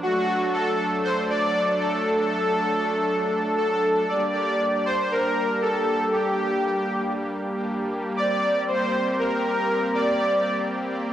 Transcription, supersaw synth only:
0.03 0.55 F#4 loud
0.53 1.06 A4 loud
1.04 1.16 C5 loud
1.30 1.82 D5 loud
1.80 3.57 A4 loud
3.58 4.11 A4 loud
4.09 4.88 D5 loud
4.86 5.12 C5 loud
5.11 5.64 A#4 loud
5.62 6.14 A4 loud
6.13 7.61 G4 loud
8.17 8.69 D5 loud
8.68 9.20 C5 loud
9.19 9.97 A#4 loud
9.95 10.92 D5 loud

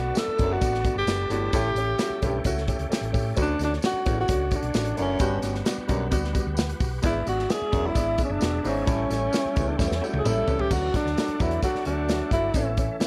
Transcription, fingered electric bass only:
0.00 0.10 B1 loud
0.28 muted fingered electric bass stroke soft
0.39 0.56 F#1 medium
0.62 0.87 A1 medium
0.95 1.04 G1 medium
1.06 1.24 F#1 medium
1.30 1.47 G1 medium
1.53 1.70 A1 medium
1.75 1.93 A1 medium
2.10 muted fingered electric bass stroke soft
2.22 2.40 B1 medium
2.45 2.71 C#2 loud
2.79 2.88 C#2 medium
2.90 muted fingered electric bass stroke soft
3.01 3.10 A1 medium
3.14 3.31 A2 medium
3.37 3.54 D2 medium
3.59 3.77 D2 medium
3.93 muted fingered electric bass stroke soft
4.06 4.23 A1 medium
4.29 4.54 C#2 medium
4.63 4.71 B1 medium
4.74 4.92 A1 medium
4.99 5.15 F#1 medium
5.20 5.37 G1 loud
5.43 5.60 G1 medium
5.78 muted fingered electric bass stroke soft
5.89 6.12 B1 medium
6.12 6.38 D2 loud
6.47 6.72 D2 medium
6.80 6.98 B1 medium
7.03 7.21 G#1 loud
7.27 7.44 G#1 loud
7.61 muted fingered electric bass stroke soft
7.73 7.90 E1 medium
7.95 8.21 G#1 medium
8.30 8.39 F#1 medium
8.42 8.59 E1 medium
8.65 8.82 G#1 medium
8.88 9.05 A1 loud
9.10 9.27 A1 medium
9.45 muted fingered electric bass stroke soft
9.57 9.74 C#2 medium
9.79 9.87 E2 medium
9.91 9.99 E2 medium
10.14 10.22 C#2 medium
10.25 10.42 A1 medium
10.48 10.56 C#2 medium
10.71 10.88 D2 medium
11.05 11.14 D2 medium
11.28 muted fingered electric bass stroke soft
11.40 11.57 E2 medium
11.75 muted fingered electric bass stroke soft
11.86 12.20 D2 medium
12.31 12.49 G1 medium
12.54 12.88 A1 medium

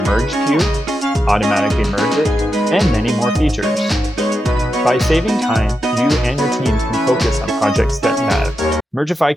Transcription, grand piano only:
0.00 0.66 G#3 medium
0.00 0.66 C#4 medium
0.00 0.66 D#4 medium
0.00 0.66 F4 medium
0.00 0.66 G#4 medium
1.98 2.17 G#3 medium
1.98 2.17 C#4 medium
1.98 2.17 D#4 medium
1.98 2.18 F4 medium
1.98 2.18 G#4 medium
2.25 3.04 G#3 medium
2.25 3.04 B3 medium
2.25 3.04 D#4 medium
2.25 3.04 G#4 medium
2.25 3.04 B4 medium
4.18 4.38 G#3 medium
4.18 4.38 B3 medium
4.18 4.38 D#4 medium
4.18 4.38 G#4 medium
4.18 4.38 B4 medium
4.45 5.24 F#3 medium
4.45 5.24 B3 medium
4.45 5.24 D#4 medium
4.45 5.24 F#4 medium
4.45 5.24 B4 medium
6.38 6.58 F#3 medium
6.38 6.58 B3 medium
6.38 6.58 D#4 medium
6.38 6.58 F#4 medium
6.38 6.58 C#5 medium
6.66 7.44 E3 medium
6.66 7.44 A3 medium
6.66 7.44 C#4 medium
6.66 7.44 E4 medium
6.66 7.44 A4 medium
8.58 8.80 G3 medium
8.58 8.80 A#3 medium
8.58 8.80 D#4 medium
8.58 8.80 G4 medium
8.58 8.80 A#4 medium

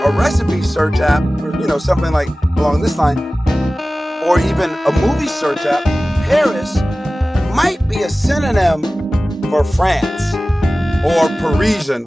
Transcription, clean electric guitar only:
0.00 0.16 C4 medium
0.00 0.17 G4 medium
0.00 0.17 A#4 medium
0.00 0.17 D#5 medium
0.19 muted clean electric guitar stroke soft
0.34 muted clean electric guitar stroke soft
0.49 muted clean electric guitar stroke soft
0.64 muted clean electric guitar stroke soft
0.93 1.07 C4 medium
0.93 1.08 G4 medium
0.93 1.07 A#4 medium
0.93 1.08 D#5 medium
1.08 1.26 C4 medium
1.08 1.25 E4 medium
1.08 1.25 A#4 loud
1.08 1.24 D#5 medium
1.25 muted clean electric guitar stroke medium
1.38 muted clean electric guitar stroke soft
1.54 1.67 C4 soft
1.54 1.67 E4 medium
1.54 1.67 A#4 medium
1.54 1.66 D#5 medium
1.68 muted clean electric guitar stroke soft
1.97 2.12 C4 medium
1.97 2.12 E4 medium
1.97 2.12 A#4 medium
1.97 2.12 E5 medium
2.13 muted clean electric guitar stroke soft
2.26 muted clean electric guitar stroke soft
2.42 muted clean electric guitar stroke soft
2.56 2.75 C4 medium
2.56 2.73 E4 medium
2.56 2.72 A#4 loud
2.56 2.71 D#5 medium
2.72 muted clean electric guitar stroke soft
2.87 muted clean electric guitar stroke soft
3.16 3.31 C4 medium
3.16 3.31 E4 medium
3.16 3.32 A#4 medium
3.16 3.31 D#5 medium
3.33 muted clean electric guitar stroke soft
3.46 3.67 C4 loud
3.46 3.68 E4 loud
3.46 3.68 A#4 loud
3.46 3.69 D#5 loud
4.36 4.57 C4 loud
4.36 4.57 E4 loud
4.36 4.57 A#4 loud
4.36 4.58 D#5 loud
4.95 5.16 C4 loud
4.95 5.17 E4 loud
4.95 5.17 A#4 loud
4.95 5.17 D#5 loud
5.85 6.04 G#3 medium
5.85 6.02 D#4 medium
5.85 6.01 G4 medium
5.85 6.01 C5 loud
6.02 muted clean electric guitar stroke soft
6.16 muted clean electric guitar stroke soft
6.32 6.45 G#3 medium
6.32 6.45 D#4 medium
6.32 6.45 G4 medium
6.32 6.45 C5 medium
6.76 6.90 G#3 medium
6.76 6.90 D#4 medium
6.76 6.90 G4 medium
6.76 6.91 D5 medium
6.92 muted clean electric guitar stroke medium
7.06 muted clean electric guitar stroke soft
7.22 muted clean electric guitar stroke soft
7.35 7.55 G#3 medium
7.35 7.52 D#4 medium
7.35 7.51 G4 medium
7.35 7.51 C5 medium
7.52 muted clean electric guitar stroke soft
7.66 muted clean electric guitar stroke soft
7.95 8.09 G#3 medium
7.95 8.10 D#4 medium
7.95 8.10 G4 medium
7.95 8.10 C5 medium
8.54 8.72 G#3 medium
8.54 8.73 D#4 medium
8.54 8.73 G4 medium
8.54 8.73 C5 medium
8.84 muted clean electric guitar stroke soft
8.99 muted clean electric guitar stroke soft
9.12 9.31 G#3 medium
9.12 9.29 D#4 medium
9.12 9.28 G4 medium
9.12 9.27 C5 medium
9.29 muted clean electric guitar stroke soft
9.43 9.71 G#3 medium
9.43 9.71 D#4 medium
9.43 9.71 G4 medium
9.43 9.72 C5 medium
9.73 muted clean electric guitar stroke soft
9.89 muted clean electric guitar stroke soft
10.03 10.21 G#3 medium
10.03 10.19 D#4 loud
10.03 10.18 G4 loud
10.03 10.17 C5 loud
10.18 muted clean electric guitar stroke soft
10.32 10.47 G#3 medium
10.32 10.48 D#4 medium
10.32 10.48 G4 medium
10.32 10.47 C5 medium
10.49 muted clean electric guitar stroke soft
10.62 10.81 G#3 medium
10.62 10.78 D#4 loud
10.62 10.78 G4 loud
10.62 10.77 C5 loud
10.79 muted clean electric guitar stroke medium
10.93 muted clean electric guitar stroke soft
11.09 11.22 G#3 soft
11.09 11.22 D#4 medium
11.09 11.22 G4 medium
11.09 11.22 C5 medium
11.53 11.67 G#3 medium
11.53 11.68 D#4 medium
11.53 11.68 G4 medium
11.53 11.68 D5 medium
11.69 muted clean electric guitar stroke soft

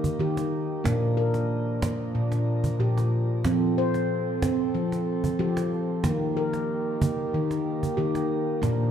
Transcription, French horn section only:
0.00 0.82 D#3 medium
0.00 0.82 A#3 medium
0.00 0.82 G4 medium
0.85 6.00 F3 medium
0.85 3.42 A#3 medium
0.85 3.42 D4 medium
3.46 6.02 C4 medium
3.46 6.02 A4 medium
6.05 8.60 D#3 medium
6.05 8.91 A#3 medium
6.05 8.61 G4 medium
8.63 8.91 F3 medium
8.63 8.91 D4 medium

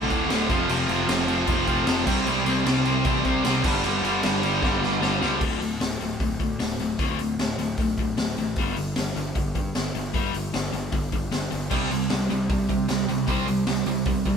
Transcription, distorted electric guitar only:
0.10 0.28 D2 medium
0.10 0.29 A2 medium
0.10 0.30 D3 loud
0.29 0.48 D2 loud
0.29 0.48 A2 loud
0.29 0.49 D3 loud
0.50 0.68 F2 medium
0.50 0.69 C3 medium
0.50 0.69 F3 loud
0.69 0.89 F2 loud
0.69 0.90 C3 loud
0.69 0.90 F3 loud
0.90 1.07 F2 medium
0.90 1.08 C3 medium
0.90 1.09 F3 loud
1.08 1.27 F2 medium
1.08 1.27 C3 loud
1.08 1.28 F3 loud
1.28 1.46 F2 medium
1.28 1.47 C3 loud
1.28 1.47 F3 loud
1.47 1.65 F2 loud
1.47 1.66 C3 loud
1.47 1.67 F3 loud
1.66 1.85 F2 medium
1.66 1.86 C3 medium
1.66 1.86 F3 medium
1.86 2.05 F2 loud
1.86 2.04 C3 loud
1.86 2.06 F3 loud
2.05 2.24 C3 loud
2.05 2.26 G3 loud
2.05 2.26 C4 loud
2.25 2.43 C3 loud
2.25 2.44 G3 loud
2.25 2.44 C4 loud
2.44 2.63 C3 medium
2.44 2.64 G3 medium
2.44 2.64 C4 medium
2.64 2.82 C3 loud
2.64 2.83 G3 medium
2.64 2.83 C4 loud
2.83 3.03 C3 loud
2.83 3.03 G3 loud
2.83 3.04 C4 loud
3.04 3.23 C3 loud
3.04 3.24 G3 loud
3.04 3.24 C4 loud
3.24 3.42 C3 medium
3.24 3.43 G3 medium
3.24 3.44 C4 medium
3.43 3.62 C3 loud
3.43 3.63 G3 loud
3.43 3.63 C4 loud
3.64 3.82 G2 medium
3.64 3.83 D3 medium
3.64 3.84 G3 loud
3.84 4.02 G2 medium
3.84 4.03 D3 loud
3.84 4.04 G3 loud
4.03 4.22 G2 medium
4.03 4.22 D3 medium
4.03 4.23 G3 medium
4.23 4.41 G2 loud
4.23 4.41 D3 medium
4.23 4.42 G3 loud
4.42 4.60 G2 medium
4.42 4.61 D3 loud
4.42 4.61 G3 loud
4.61 4.80 G2 loud
4.61 4.80 D3 loud
4.61 4.81 G3 loud
4.81 5.01 G2 medium
4.81 5.01 D3 medium
4.81 5.01 G3 medium
5.02 5.20 G2 loud
5.02 5.22 D3 loud
5.02 5.22 G3 loud
5.22 5.40 G2 medium
5.22 5.41 D3 medium
5.22 5.41 G3 medium
11.71 11.89 C3 medium
11.71 11.90 G3 medium
11.71 11.90 C4 loud
11.90 12.08 C3 medium
11.90 12.09 G3 medium
12.11 12.29 C3 medium
12.11 12.29 G3 medium
12.30 12.48 C3 medium
12.30 12.48 G3 medium
12.50 12.67 C3 medium
12.50 12.68 G3 medium
12.69 12.87 C3 medium
12.69 12.88 G3 medium
12.88 13.06 C3 medium
12.88 13.07 G3 medium
13.09 13.26 C3 medium
13.09 13.27 G3 medium
13.28 13.46 C3 medium
13.28 13.46 G3 medium
13.28 13.47 C4 loud
13.47 13.65 C3 medium
13.47 13.65 G3 medium
13.67 13.85 C3 medium
13.67 13.85 G3 medium
13.86 14.04 C3 medium
13.86 14.05 G3 medium
14.06 14.24 C3 medium
14.06 14.24 G3 medium
14.25 14.36 C3 medium
14.25 14.36 G3 medium

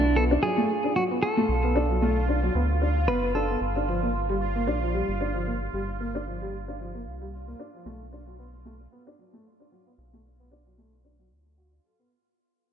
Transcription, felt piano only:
0.16 0.29 B3 medium
0.31 0.38 D4 loud
0.43 0.51 F#3 medium
0.58 0.68 A3 loud
0.84 0.91 D4 medium
0.96 1.04 F#3 medium
1.11 1.15 B3 medium
1.37 1.41 A3 loud
1.64 1.74 B3 medium
1.76 1.84 D4 loud
1.90 1.97 F#3 medium
2.02 2.15 A3 loud
2.29 2.37 D4 medium
2.43 2.50 F#3 medium
2.55 2.60 B3 medium
2.82 2.87 D4 medium
3.08 3.17 B3 loud
3.23 3.27 B3 medium
3.35 3.43 D4 medium
3.50 3.56 B3 medium
3.76 3.83 D4 medium
3.88 3.96 F3 medium
4.03 4.07 A#3 medium
4.29 4.33 G3 loud
4.56 4.66 A#3 medium
4.67 4.76 D4 medium
4.82 4.89 F3 medium
4.94 5.07 G3 medium
5.21 5.29 D4 medium
5.35 5.42 F3 medium
5.47 5.52 A#3 medium
5.74 5.79 G3 medium
6.00 6.13 A#3 medium
6.15 6.22 D4 loud
6.27 6.35 F3 medium
6.42 6.52 G3 loud
6.68 6.75 D4 medium
6.80 6.88 F3 medium
6.95 6.99 A#3 medium
7.21 7.25 G3 loud
7.48 7.58 A#3 medium
7.59 7.68 D4 medium
7.74 7.81 F3 medium
7.86 7.99 A3 loud
8.12 8.21 D4 medium
8.27 8.34 F#3 medium
8.39 8.44 B3 medium
8.65 8.71 A3 medium
8.92 9.05 B3 medium
9.07 9.14 D4 medium
9.19 9.27 F#3 medium
9.33 9.44 A3 medium
9.60 9.67 D4 medium
9.72 9.80 F#3 medium
9.87 9.91 B3 medium
10.13 10.17 A3 medium
10.40 10.50 B3 medium
10.51 10.60 D4 medium
10.66 10.73 F#3 medium
10.78 10.91 A3 medium
11.04 11.13 D4 medium
11.19 11.26 F#3 medium
11.58 11.71 F#4 medium
11.84 11.93 A4 medium
11.99 12.09 B3 medium

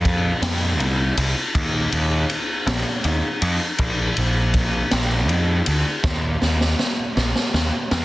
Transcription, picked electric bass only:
0.00 0.31 F2 medium
0.42 0.79 F2 loud
0.79 1.11 C2 medium
1.17 1.33 C2 loud
1.55 1.86 D#2 loud
1.93 2.24 D#2 medium
2.67 2.83 A#1 loud
3.05 3.20 D#2 medium
3.42 3.58 F2 loud
3.79 4.11 A#1 loud
4.18 4.81 A#1 medium
4.92 5.29 A#1 loud
5.29 5.61 F2 loud
5.67 5.83 D2 medium
6.04 6.36 D#2 loud
6.42 6.74 D#2 medium
7.17 7.33 A#1 loud
7.54 7.70 D#2 medium
7.92 8.04 E2 loud

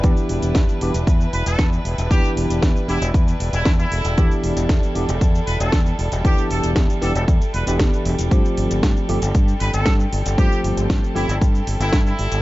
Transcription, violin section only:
0.00 12.41 G3 medium
0.00 8.28 D4 medium
0.00 8.27 E4 medium
0.00 3.88 B4 medium
3.92 8.28 A4 medium
8.31 12.41 C4 medium
8.31 12.41 G4 medium
8.31 12.41 A4 medium

